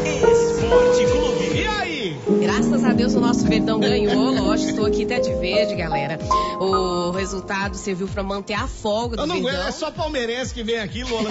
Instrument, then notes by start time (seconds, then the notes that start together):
upright piano
Already playing: G#2 E3 G#3 C#4 B4
0.23 A#4
0.71 B4
2.26 G#1 G#4
2.57 D#2
2.86 G#2
3.16 C3
3.47 D#3
3.79 G#3
4.10 C4
4.45 D#4
4.79 G#4
5.16 C5
5.53 D#5
5.91 G#5
6.31 C6
6.73 D#6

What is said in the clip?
Esporte Clube. E aí? Graças a Deus o nosso Verdão ganhou, lógico, estou aqui até de verde, galera. O resultado serviu para manter a folga do Eu não Verdão. É só palmeirense que vem aqui, Lola.